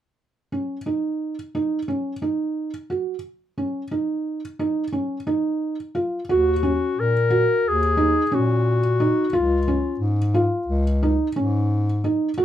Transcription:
0.52 0.76 C#4 soft
0.86 1.34 D#4 soft
1.55 1.78 D#4 medium
1.88 2.12 C#4 soft
2.22 2.70 D#4 medium
2.90 3.14 F#4 soft
3.58 3.82 C#4 soft
3.91 4.39 D#4 soft
4.59 4.83 D#4 medium
4.92 5.17 C#4 soft
5.27 5.75 D#4 medium
5.95 6.19 F4 soft
6.29 6.82 D#2 medium
6.29 6.53 F#4 medium
6.29 7.01 F#4 medium
6.63 7.11 C#4 medium
6.97 7.50 A#2 medium
6.97 7.70 A#4 medium
7.30 7.78 F#4 medium
7.65 8.18 D#2 medium
7.65 8.36 G#4 medium
7.97 8.22 D#4 medium
8.32 9.12 A#2 medium
8.32 8.80 C#4 medium
8.32 9.36 F#4 medium
9.00 9.24 D#4 medium
9.33 9.86 C#2 medium
9.33 9.57 F4 medium
9.33 10.10 F4 medium
9.68 10.16 C#4 medium
10.00 10.53 G#2 medium
10.34 10.83 F4 medium
10.67 11.21 C#2 medium
11.03 11.27 D#4 medium
11.36 12.16 G#2 medium
11.36 11.84 C#4 medium
12.04 12.28 D#4 medium
12.38 12.45 F#2 medium
12.38 12.45 F#4 medium

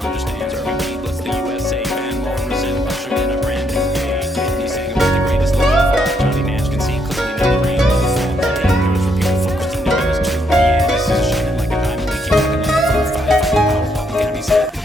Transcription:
0.03 0.40 C#4 medium
0.03 0.40 F#4 medium
0.03 0.40 A#4 medium
0.03 0.39 C#5 medium
0.40 0.65 C#4 soft
0.40 0.65 F#4 soft
0.40 0.66 C#5 soft
0.65 1.27 C#4 medium
0.65 1.27 F#4 medium
0.65 1.25 A#4 medium
0.65 1.28 C#5 medium
1.26 1.63 C#4 medium
1.26 1.64 F#4 medium
1.26 1.63 A#4 medium
1.26 1.63 C#5 medium
1.64 1.89 C#4 soft
1.64 1.89 F#4 soft
1.64 1.89 C#5 soft
1.89 2.25 C#4 medium
1.89 2.26 F#4 medium
1.89 2.25 A#4 medium
1.89 2.24 C#5 medium
2.25 2.49 C#4 soft
2.25 2.50 F#4 soft
2.25 2.51 C#5 soft
2.50 2.86 C#4 medium
2.50 2.85 F#4 medium
2.50 2.86 B4 medium
2.50 2.84 C#5 medium
2.86 3.10 C#4 soft
2.86 3.10 F#4 soft
2.86 3.10 C#5 medium
3.10 3.74 C#4 medium
3.10 3.75 F#4 medium
3.10 3.72 B4 medium
3.10 3.75 C#5 medium
3.73 4.10 C#4 medium
3.73 4.09 F#4 medium
3.73 4.09 B4 medium
3.73 4.07 C#5 medium
4.08 4.35 C#4 soft
4.08 4.35 F#4 soft
4.08 4.34 C#5 medium
4.36 4.71 C#4 medium
4.36 4.70 F#4 medium
4.36 4.71 B4 medium
4.36 4.69 C#5 medium
4.70 4.94 C#4 soft
4.70 4.95 F#4 soft
4.70 4.95 C#5 soft
4.95 5.20 F#1 medium
4.95 5.58 C#4 medium
4.95 5.58 F#4 medium
4.95 5.56 A#4 medium
4.95 5.58 C#5 medium
4.99 5.55 A#4 medium
4.99 5.56 C#5 medium
5.32 5.89 F#1 medium
5.57 5.94 C#4 medium
5.57 5.93 F#4 medium
5.57 5.93 A#4 medium
5.57 5.91 C#5 medium
5.57 5.92 C#5 medium
5.62 5.97 F5 medium
5.93 6.18 C#4 soft
5.93 6.18 F#4 soft
5.93 6.76 B4 medium
5.93 6.18 C#5 soft
5.97 6.78 D#5 medium
6.19 6.99 C#2 medium
6.19 6.79 C#4 medium
6.19 6.79 F#4 medium
6.19 6.79 C#5 medium
6.78 7.40 C#4 medium
6.78 7.40 F#4 medium
6.78 7.39 A#4 medium
6.78 7.41 C#5 medium
7.17 7.41 A#4 medium
7.17 7.43 C#5 medium
7.39 7.65 B1 medium
7.39 8.02 C#4 medium
7.39 8.03 F#4 medium
7.39 8.00 B4 medium
7.39 7.53 B4 medium
7.39 8.03 C#5 medium
7.44 7.54 F#4 medium
7.77 8.33 B1 medium
7.77 8.36 B4 medium
7.77 8.27 D#5 medium
8.01 8.38 C#4 medium
8.01 8.38 F#4 medium
8.01 8.37 B4 medium
8.01 8.37 C#5 medium
8.27 8.41 C#5 medium
8.38 8.62 C#4 soft
8.38 8.63 F#4 soft
8.38 8.64 C#5 medium
8.42 8.64 A#4 medium
8.42 8.66 C#5 medium
8.63 9.43 F#2 medium
8.63 9.24 C#4 medium
8.63 9.24 F#4 medium
8.63 9.22 B4 medium
8.63 9.25 C#5 medium
8.68 9.59 F#4 soft
8.68 9.59 B4 medium
9.23 9.60 C#4 medium
9.23 9.61 F#4 medium
9.23 9.60 B4 medium
9.23 9.59 C#5 medium
9.60 9.86 C#4 soft
9.60 9.86 F#4 soft
9.60 9.86 C#5 soft
9.86 10.09 D#2 loud
9.86 10.49 D#4 medium
9.86 10.48 F#4 medium
9.86 10.47 A#4 medium
9.86 10.50 C#5 medium
9.90 10.45 A#4 medium
9.90 10.50 C#5 medium
10.21 10.77 D#2 medium
10.48 10.83 D#4 medium
10.48 10.83 F#4 medium
10.48 10.84 A#4 medium
10.48 10.81 C#5 medium
10.48 10.83 C#5 medium
10.48 10.86 F5 medium
10.82 11.08 D#4 soft
10.82 11.09 F#4 soft
10.82 11.08 C#5 soft
10.88 11.68 B4 medium
10.88 11.46 D#5 medium
11.08 11.87 A#1 medium
11.08 11.70 D#4 medium
11.08 11.70 F#4 medium
11.08 11.71 C#5 medium
11.46 11.68 C#5 medium
11.70 12.30 D#4 medium
11.70 12.31 F#4 medium
11.70 12.30 A#4 medium
11.70 12.30 C#5 medium
12.07 12.30 A#4 medium
12.07 12.32 C#5 medium
12.30 12.54 C#2 medium
12.30 12.91 D#4 medium
12.30 12.92 G#4 medium
12.30 12.65 G#4 medium
12.30 12.91 C#5 medium
12.30 12.92 D#5 medium
12.30 12.67 D#5 medium
12.66 13.23 C#2 medium
12.66 13.24 C#5 medium
12.66 13.31 F5 medium
12.91 13.28 D#4 medium
12.91 13.28 G#4 medium
12.91 13.28 C#5 medium
12.91 13.26 D#5 medium
13.28 13.52 D#4 soft
13.28 13.51 G#4 soft
13.28 13.52 D#5 soft
13.28 13.38 D#5 medium
13.28 13.37 F#5 medium
13.52 14.33 G#1 medium
13.52 14.12 D#4 medium
13.52 14.12 G#4 medium
13.52 14.12 C#5 medium
13.52 14.13 D#5 medium
13.56 14.48 D#5 medium
13.56 14.47 G#5 medium
14.12 14.50 D#4 medium
14.12 14.49 G#4 medium
14.12 14.49 C#5 soft
14.12 14.49 D#5 medium
14.50 14.69 D#4 soft
14.50 14.69 G#4 soft
14.50 14.69 D#5 medium

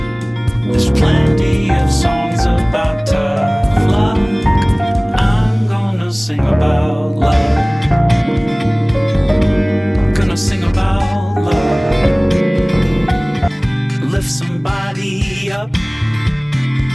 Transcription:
0.00 0.61 G#3 medium
0.00 0.62 B3 medium
0.00 0.63 D#4 medium
0.00 0.64 F#4 medium
0.00 0.65 A#4 medium
0.65 1.00 G#3 medium
0.65 1.00 B3 soft
0.65 1.00 D#4 soft
0.65 1.02 F#4 soft
0.69 1.02 B4 medium
0.87 0.99 C#2 medium
0.97 1.32 D#2 loud
0.97 3.71 G3 medium
0.97 3.72 C#4 medium
0.97 1.71 A#4 medium
1.02 3.73 D#4 medium
1.02 3.74 F4 medium
1.06 3.75 A#4 medium
1.69 2.01 C#2 medium
1.69 2.01 G5 medium
2.04 2.39 F5 medium
2.38 2.70 A#1 loud
2.38 2.74 G5 medium
2.73 3.08 D#5 medium
3.07 3.34 C#5 medium
3.36 3.42 E5 medium
3.42 3.77 F5 medium
3.62 3.75 G1 medium
3.73 4.08 G#1 medium
3.73 6.47 G#3 medium
3.73 6.48 B3 medium
3.73 4.41 F#5 medium
3.78 6.49 D#4 medium
3.78 6.50 F#4 medium
3.82 6.51 A#4 medium
4.46 4.77 F#1 loud
4.46 4.81 A#5 loud
4.79 5.12 F5 medium
5.14 5.46 F1 loud
5.14 6.13 F#5 medium
6.39 6.51 C#2 medium
6.46 8.20 G3 medium
6.46 6.52 D5 medium
6.52 6.84 D#2 loud
6.52 8.21 C#4 medium
6.52 8.22 D#4 medium
6.52 7.23 D#5 medium
6.56 8.23 F4 medium
6.56 8.24 A#4 medium
7.21 7.53 C#2 medium
7.21 7.57 F5 medium
7.56 7.88 G5 medium
7.91 8.22 A#1 loud
7.91 8.97 F5 medium
8.24 9.28 G3 soft
8.24 9.28 C#4 soft
8.24 9.28 D#4 soft
8.24 9.29 F4 soft
8.28 9.30 A#4 medium
8.94 9.29 C#5 medium
9.14 9.27 G1 medium
9.25 9.60 G#1 loud
9.25 11.98 G#3 medium
9.25 12.00 B3 medium
9.29 10.98 D#4 medium
9.29 10.99 F#4 medium
9.29 10.28 D#5 medium
9.34 11.00 A#4 medium
9.97 10.29 F#1 medium
10.66 10.98 F1 medium
11.02 11.33 G#5 medium
11.36 11.55 D#4 soft
11.36 11.55 G#4 medium
11.36 11.54 F#5 medium
11.57 11.89 F4 medium
11.57 11.89 A#4 medium
11.57 11.70 F5 medium
11.71 12.03 D#5 medium
11.90 12.03 F1 medium
11.90 12.06 F#4 medium
11.90 12.23 B4 medium
12.01 12.35 F#1 loud
12.01 13.48 G#3 medium
12.01 13.48 C#4 medium
12.01 12.69 C#5 loud
12.08 13.48 F#4 medium
12.08 13.48 A#4 medium
12.73 13.04 F1 medium
13.08 13.43 F#5 medium
13.42 13.48 F1 loud
13.42 13.48 F5 medium

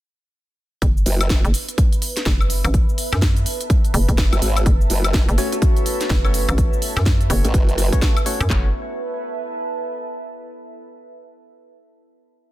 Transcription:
0.82 1.04 F#1 loud
0.82 8.49 B4 medium
0.82 kick loud
0.82 closed hi-hat medium
0.82 cabasa soft
0.97 cabasa soft
1.06 1.42 F#1 loud
1.06 open hi-hat loud
1.06 cabasa medium
1.11 8.50 E5 medium
1.21 closed hi-hat medium
1.21 cabasa soft
1.21 high woodblock medium
1.30 kick loud
1.30 snare loud
1.30 closed hi-hat medium
1.30 cabasa soft
1.45 1.52 F#1 loud
1.45 closed hi-hat soft
1.45 cabasa soft
1.54 open hi-hat loud
1.54 cabasa medium
1.69 closed hi-hat medium
1.69 cabasa soft
1.78 kick loud
1.78 closed hi-hat medium
1.78 cabasa soft
1.93 closed hi-hat soft
1.93 cabasa soft
2.02 open hi-hat loud
2.02 cabasa medium
2.17 snare soft
2.17 closed hi-hat medium
2.17 cabasa soft
2.22 2.62 F#1 loud
2.22 8.50 A5 medium
2.22 kick loud
2.22 snare loud
2.22 closed hi-hat medium
2.26 cabasa soft
2.41 cabasa soft
2.41 high woodblock medium
2.50 open hi-hat loud
2.50 cabasa medium
2.65 2.86 A1 loud
2.65 closed hi-hat medium
2.65 cabasa soft
2.65 high woodblock medium
2.74 kick loud
2.74 closed hi-hat medium
2.74 cabasa soft
2.89 cabasa soft
2.98 open hi-hat loud
2.98 cabasa medium
3.13 3.44 F#2 loud
3.13 snare soft
3.13 closed hi-hat medium
3.13 cabasa soft
3.13 high woodblock medium
3.22 kick loud
3.22 snare loud
3.22 closed hi-hat medium
3.22 cabasa soft
3.37 closed hi-hat soft
3.37 cabasa soft
3.46 open hi-hat loud
3.46 cabasa medium
3.61 closed hi-hat medium
3.61 cabasa soft
3.70 kick loud
3.70 closed hi-hat medium
3.70 cabasa soft
3.85 closed hi-hat soft
3.85 cabasa soft
3.94 4.06 F#1 medium
3.94 open hi-hat loud
3.94 cabasa medium
4.09 4.30 F#1 loud
4.09 kick medium
4.09 closed hi-hat medium
4.09 cabasa soft
4.18 kick loud
4.18 snare loud
4.18 closed hi-hat medium
4.18 cabasa soft
4.33 4.40 F#1 loud
4.33 closed hi-hat soft
4.33 cabasa soft
4.33 high woodblock medium
4.42 4.64 G#1 loud
4.42 open hi-hat loud
4.42 cabasa medium
4.57 closed hi-hat medium
4.57 cabasa soft
4.57 high woodblock medium
4.66 4.88 F#1 loud
4.66 kick loud
4.66 closed hi-hat medium
4.66 cabasa soft
4.81 cabasa soft
4.90 5.26 F#1 medium
4.90 open hi-hat loud
4.90 cabasa medium
5.04 closed hi-hat medium
5.04 cabasa soft
5.04 high woodblock medium
5.14 kick loud
5.14 snare loud
5.14 closed hi-hat medium
5.14 cabasa soft
5.29 5.37 F#1 medium
5.29 closed hi-hat soft
5.29 cabasa soft
5.38 6.21 A3 loud
5.38 6.21 C#4 medium
5.38 6.21 F#4 medium
5.38 5.47 F#4 medium
5.38 6.21 C#5 loud
5.38 open hi-hat loud
5.38 cabasa medium
5.52 5.59 F#4 medium
5.52 closed hi-hat medium
5.52 cabasa soft
5.62 kick loud
5.62 closed hi-hat medium
5.62 cabasa soft
5.77 closed hi-hat soft
5.77 cabasa soft
5.86 open hi-hat loud
5.86 cabasa medium
6.01 snare soft
6.01 closed hi-hat medium
6.01 cabasa soft
6.10 6.46 F#1 loud
6.10 6.19 B4 medium
6.10 kick loud
6.10 snare loud
6.10 closed hi-hat medium
6.10 cabasa soft
6.25 7.28 A3 medium
6.25 7.28 C#4 medium
6.25 7.28 F#4 medium
6.25 6.31 B4 medium
6.25 7.28 C#5 loud
6.25 cabasa soft
6.25 high woodblock medium
6.34 open hi-hat loud
6.34 cabasa medium
6.49 6.70 A1 loud
6.49 closed hi-hat medium
6.49 cabasa soft
6.49 high woodblock medium
6.58 kick loud
6.58 closed hi-hat medium
6.58 cabasa soft
6.73 cabasa soft
6.82 open hi-hat loud
6.82 cabasa medium
6.97 7.28 F#2 loud
6.97 snare soft
6.97 closed hi-hat medium
6.97 cabasa soft
6.97 high woodblock medium
7.06 kick loud
7.06 snare loud
7.06 closed hi-hat medium
7.06 cabasa soft
7.21 closed hi-hat soft
7.21 cabasa soft
7.30 7.42 F#1 loud
7.30 7.53 A3 medium
7.30 7.53 C#4 medium
7.30 7.53 F#4 medium
7.30 7.39 B4 medium
7.30 7.53 C#5 loud
7.30 open hi-hat loud
7.30 cabasa medium
7.44 7.53 A1 medium
7.44 7.51 B4 medium
7.44 closed hi-hat medium
7.44 cabasa soft
7.54 7.90 F#1 loud
7.54 kick loud
7.54 closed hi-hat medium
7.54 cabasa soft
7.69 closed hi-hat soft
7.69 cabasa soft
7.78 8.16 B4 medium
7.78 open hi-hat loud
7.78 cabasa medium
7.92 8.15 A3 medium
7.92 8.15 C#4 medium
7.92 8.15 F#4 medium
7.92 8.15 C#5 medium
7.92 kick medium
7.92 closed hi-hat medium
7.92 cabasa soft
8.02 kick loud
8.02 snare loud
8.02 closed hi-hat medium
8.02 cabasa soft
8.17 closed hi-hat soft
8.17 cabasa soft
8.17 high woodblock medium
8.26 8.49 A3 medium
8.26 8.49 C#4 medium
8.26 8.49 F#4 medium
8.26 8.49 C#5 medium
8.26 open hi-hat loud
8.26 cabasa medium
8.41 8.48 F#2 loud
8.41 closed hi-hat medium
8.41 cabasa soft
8.41 high woodblock medium
8.50 8.72 F#1 loud
8.50 8.69 A3 medium
8.50 8.69 C#4 medium
8.50 8.69 F#4 medium
8.50 10.38 B4 medium
8.50 8.69 C#5 loud
8.50 kick loud
8.50 clap medium
8.59 10.38 E5 medium
8.67 10.38 A5 medium

